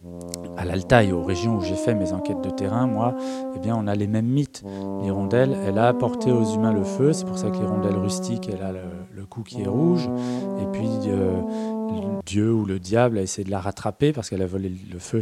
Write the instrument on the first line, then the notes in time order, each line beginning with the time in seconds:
french horn
0.03 F2
0.89 C4
1.26 F4
1.62 D#4
2.18 D4
2.35 C4
4.63 G2
5.42 G3
5.81 B3
6.19 A3
6.80 G3
7.00 F#3
9.53 B2
10.39 G3
10.82 C4
11.05 B3
11.28 A3
11.99 G3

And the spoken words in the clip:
l'Altaï, aux régions où j'ai fait mes enquêtes de terrain, moi, eh bien, on a les mêmes mythes L'hirondelle, elle a apporté aux humains le feu. C'est pour ça que l'hirondelle rustique, elle a le, cou qui est rouge. Et puis euh, Dieu ou le diable a essayé de la rattraper parce qu'elle a volé le feu